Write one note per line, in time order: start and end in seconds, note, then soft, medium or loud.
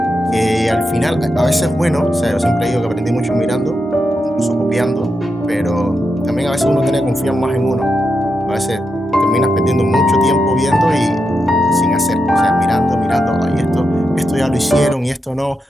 0.00 2.39 A#1 soft
0.00 0.07 F2 soft
0.00 0.28 A#3 soft
0.00 0.71 F4 soft
0.00 0.50 A4 soft
0.00 2.01 D5 soft
0.00 0.70 F5 soft
0.00 0.71 G5 medium
0.07 0.41 F2 soft
0.28 0.63 A#3 soft
0.50 0.84 A4 soft
0.70 1.06 F4 soft
0.70 1.36 F5 medium
0.92 1.27 F2 soft
1.15 1.37 D#2 soft
1.36 1.71 F2 soft
1.36 2.00 D#5 soft
1.59 1.93 A#3 soft
1.80 2.14 F2 soft
2.01 2.35 F4 soft
2.01 2.43 D5 soft
2.22 2.43 A#3 soft
2.42 4.95 A#1 soft
2.42 3.28 F5 medium
2.65 2.99 G4 soft
2.86 3.20 D#4 soft
3.07 3.42 A#2 soft
3.29 3.64 G3 soft
3.29 3.93 D#5 soft
3.51 3.85 A#2 soft
3.73 4.07 D#4 soft
3.93 4.28 G4 soft
3.93 5.39 D5 soft
4.16 4.50 D#4 soft
4.38 4.71 A#2 soft
4.60 4.92 G3 soft
4.81 5.00 G4 soft
5.01 6.58 A#1 soft
5.21 5.53 F4 soft
5.41 5.73 D4 soft
5.60 5.93 F2 soft
5.81 6.13 A3 soft
6.02 6.34 F2 soft
6.21 6.53 D4 soft
6.42 6.62 F4 soft
6.61 10.67 C2 soft
6.61 7.82 E5 medium
6.81 7.13 E4 soft
7.01 7.33 D4 soft
7.22 7.54 G2 soft
7.43 7.75 G3 soft
7.63 7.95 G2 soft
7.81 8.16 D4 soft
7.81 9.12 G5 medium
8.03 8.37 E4 soft
8.24 8.59 D4 soft
8.47 8.83 G2 soft
8.71 9.06 G3 soft
8.93 9.27 E4 soft
9.13 9.46 D4 soft
9.13 9.93 C6 medium
9.36 9.67 G2 soft
9.56 9.74 F2 soft
9.76 10.06 G2 soft
9.94 10.25 G3 soft
9.94 10.71 A#5 medium
10.14 10.44 G2 soft
10.34 10.64 D4 soft
10.53 10.71 G3 soft
10.72 14.68 A#1 soft
10.72 11.48 A5 medium
10.92 11.21 D4 soft
11.10 11.40 A3 soft
11.29 11.60 F2 soft
11.48 11.80 A3 soft
11.48 12.29 A#5 medium
11.69 12.01 F2 soft
11.88 12.21 D4 soft
12.09 12.42 A3 soft
12.28 12.62 D4 soft
12.28 13.10 G5 medium
12.28 14.67 A5 soft
12.33 12.34 D6 soft
12.33 14.70 D6 soft
12.38 14.72 F6 soft
12.50 12.83 F2 soft
12.71 13.03 A3 soft
12.91 13.23 D4 soft
13.10 13.43 A3 soft
13.10 14.70 F5 medium
13.32 13.63 F2 soft
13.51 13.70 D#2 soft
13.71 14.02 F2 soft
13.91 14.22 A3 soft
14.10 14.42 F2 soft
14.30 14.63 D4 soft
14.51 14.71 A3 soft
14.71 14.93 D2 soft
14.71 14.93 D5 medium